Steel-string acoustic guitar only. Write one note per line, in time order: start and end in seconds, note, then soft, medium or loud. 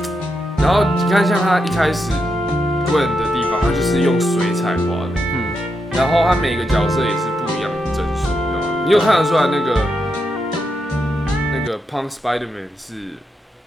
0.00 0.18 D#3 medium
0.00 0.19 F3 medium
0.00 0.53 C4 soft
0.00 0.54 D#4 medium
0.20 0.57 D#3 medium
0.57 3.57 D3 medium
0.57 1.70 F4 medium
0.96 2.46 C4 medium
1.34 2.84 F3 medium
1.71 3.23 F4 medium
2.09 3.57 A2 medium
2.47 3.57 C4 soft
2.84 3.61 F3 medium
3.23 3.42 D4 medium
3.42 3.62 F4 soft
3.61 5.13 A#2 medium
3.61 4.38 F3 medium
3.61 3.99 D4 medium
3.61 4.77 F4 medium
4.01 5.53 D4 medium
4.38 5.91 F3 medium
4.77 6.31 F4 medium
5.15 6.64 A#2 medium
5.54 6.64 D4 medium
5.92 6.68 F3 medium
6.32 6.65 F4 medium
6.70 9.36 F3 medium
6.70 7.07 D#4 medium
7.08 7.84 D#4 medium
7.46 9.72 C4 medium
7.86 8.62 D#4 soft
8.24 9.00 C3 medium
8.63 9.72 D#4 soft
9.00 9.38 D#3 medium
9.38 9.76 F3 medium
9.76 11.68 G2 medium
9.76 10.91 D4 medium
10.15 11.66 A#3 medium
10.53 11.68 G3 soft
10.92 11.68 D4 soft
11.27 11.68 D3 medium